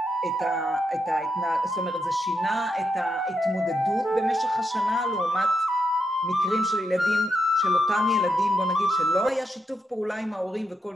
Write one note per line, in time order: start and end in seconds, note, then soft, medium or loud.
0.07 0.41 B5 medium
0.40 0.75 F#5 medium
0.73 1.07 G5 medium
1.06 1.21 A5 medium
1.22 1.70 B5 medium
1.70 2.05 C6 medium
2.04 2.36 B5 medium
2.36 2.72 A5 medium
2.70 3.04 G5 medium
3.03 3.38 F#5 medium
3.37 3.72 E5 medium
3.70 4.03 G5 medium
4.04 4.20 A4 medium
4.21 4.39 G5 medium
4.37 4.70 A5 medium
4.70 5.02 B5 medium
5.03 5.21 C6 medium
5.20 5.37 D6 medium
5.36 5.70 E6 medium
5.68 6.02 B5 medium
6.00 6.35 C6 medium
6.33 6.49 D6 medium
6.49 6.76 E6 medium
6.98 7.30 F6 loud
7.30 7.36 F#6 medium
7.35 7.64 E6 medium
7.63 7.95 D6 medium
7.95 8.26 C6 medium
8.27 8.59 B5 medium
8.58 8.77 C6 loud
8.75 8.92 D6 medium
8.90 9.23 E6 medium
9.24 9.29 C5 loud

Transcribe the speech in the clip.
את, ה, את ההתנהג... זאת אומרת, זה שינה את ההתמודדות במשך השנה לעומת מקרים של ילדים, של אותם ילדים, בוא נגיד, שלא היה שיתוף פעולה עם ההורים וכל